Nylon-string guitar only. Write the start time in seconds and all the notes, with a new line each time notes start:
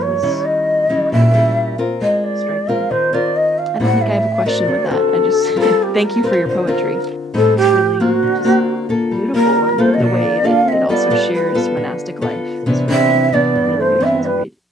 Already playing: G2 F3 A#3 D#4
0.23 D#3 G3 C#4 E4
0.89 G3 C#4 E4
1.12 A#2
1.34 G3 C#4 E4
1.78 C4 F4 A#4
2.01 G#3
2.68 C4 F4 A#4
2.91 D#3
3.13 C4 F4 A#4
3.80 A2 G3 C4 E4
4.45 C4 F#4 A#4
4.68 D3
4.91 C4 F#4
5.56 G3 C4 F4 A#4
6.23 C4 F4 A#4
6.46 D3
6.67 C4 F4 A#4
7.34 A2 G3 C4 D#4
8.00 A#3 C4 F#4
8.22 D3
8.45 A#3 C4 F#4
8.89 A#3 F4 A4
9.11 G3
9.34 A#3 F4
9.78 A#3 F4 A4
10.00 D3
10.44 A#3 F4 A4
10.89 G3 B3 F4 A4
11.10 B3 F4 A4
11.54 B3 F4 A4
11.77 D3
12.21 B3 F4 A4
12.66 C3 E3 B3 D4
12.88 E3 D4
13.32 E3 B3 D4
13.55 G2
14.00 E3 B3 D4